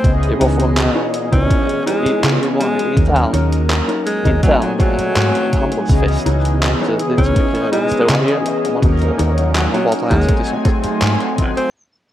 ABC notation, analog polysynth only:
X:1
M:4/4
L:1/8
Q:1/4=82
K:C#dor
V:1 name="Analog polysynth"
[E,B,CGd]8 | [F,A,CDA]4 [F,=A,^B,Dg]4 | [E,B,CGd]8 | [F,A,CDA]4 [F,=A,^B,Dg]4 |]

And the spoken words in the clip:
det är bara för de eh, i, i, bara intern intern eh, handbollsfest ju. Det är, inte, det är inte så mycket i det stora hela om man inte, om man bara tar hänsyn till sånt. Nej.